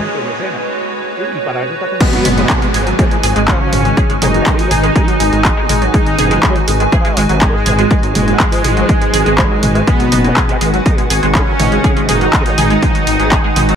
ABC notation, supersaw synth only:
X:1
M:4/4
L:1/8
Q:1/4=122
K:G#m
V:1 name="Supersaw synth"
z8 | B,3 z3 C2- | C D6- D | D3 z3 G,2- |
G, G,6- G, | B,3 z3 C2- | C D6- D |]